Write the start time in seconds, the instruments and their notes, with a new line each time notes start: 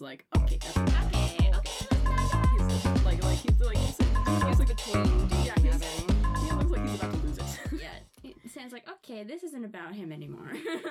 0.35 picked electric bass F#1, kick, closed hi-hat
0.50 closed hi-hat
0.61 open hi-hat
0.76 picked electric bass F#2, closed hi-hat
0.87 picked electric bass A1, kick, snare, closed hi-hat
1.01 closed hi-hat
1.13 picked electric bass B1, open hi-hat
1.27 closed hi-hat
1.39 kick, closed hi-hat
1.53 closed hi-hat
1.65 open hi-hat
1.80 muted picked electric bass stroke, closed hi-hat
1.91 picked electric bass F#1, kick, snare, closed hi-hat
2.06 closed hi-hat, high woodblock
2.17 open hi-hat, high woodblock
2.32 picked electric bass A1, closed hi-hat, high woodblock
2.43 muted picked electric bass stroke, kick, closed hi-hat
2.58 picked electric bass F#2, closed hi-hat
2.69 open hi-hat
2.84 picked electric bass F#2, snare, closed hi-hat
2.96 picked electric bass A1, kick, snare, closed hi-hat
3.11 closed hi-hat
3.22 picked electric bass B1, open hi-hat
3.37 closed hi-hat
3.48 kick, closed hi-hat
3.63 closed hi-hat
3.75 picked electric bass F#1, open hi-hat
3.88 muted picked electric bass stroke, closed hi-hat
4.00 picked electric bass F#1, kick, snare, closed hi-hat
4.14 closed hi-hat, high woodblock
4.26 picked electric bass G#2, open hi-hat, high woodblock
4.40 picked electric bass F#2, closed hi-hat, high woodblock
4.53 picked electric bass G#1, kick, closed hi-hat
4.67 closed hi-hat
4.78 open hi-hat
4.93 picked electric bass G#2, closed hi-hat
5.05 picked electric bass B1, kick, snare, closed hi-hat
5.18 closed hi-hat
5.31 picked electric bass C#2, open hi-hat
5.45 closed hi-hat
5.57 kick, closed hi-hat
5.72 closed hi-hat
5.82 open hi-hat
5.98 muted picked electric bass stroke, closed hi-hat
6.08 picked electric bass G#1, kick, snare, closed hi-hat
6.23 closed hi-hat, high woodblock
6.35 open hi-hat, high woodblock
6.50 picked electric bass B1, closed hi-hat, high woodblock
6.61 muted picked electric bass stroke, kick, closed hi-hat
6.76 picked electric bass G#2, closed hi-hat
6.87 open hi-hat
7.02 picked electric bass G#2, snare, closed hi-hat
7.13 picked electric bass B1, kick, snare, closed hi-hat
7.27 closed hi-hat
7.39 picked electric bass C#2, open hi-hat
7.53 closed hi-hat
7.65 kick, closed hi-hat
7.80 closed hi-hat
7.92 picked electric bass G#1, open hi-hat
8.06 closed hi-hat
8.17 picked electric bass G#1, kick, snare, closed hi-hat
8.32 picked electric bass D#2, closed hi-hat, high woodblock
8.44 open hi-hat, high woodblock
8.58 closed hi-hat, high woodblock